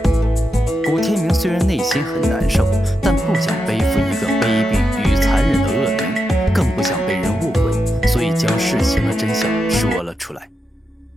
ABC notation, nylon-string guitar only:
X:1
M:4/4
L:1/16
Q:"Swing 16ths" 1/4=96
K:F#m
V:1 name="Nylon-string guitar"
E, A,2 B, E,2 A,2 E, A,2 B, E,2 A,2 | F, A,2 C F,2 A,2 F, A,2 C F,2 A,2 | F, A,2 C F,2 A,2 F, A,2 C F,2 A,2 | E, A,2 B, E,2 A,2 E, A,2 B, E,2 A,2 |]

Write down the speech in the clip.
古天明虽然内心很难受，但不想背负一个卑鄙与残忍的恶名，更不想被人误会，所以将事情的真相说了出来。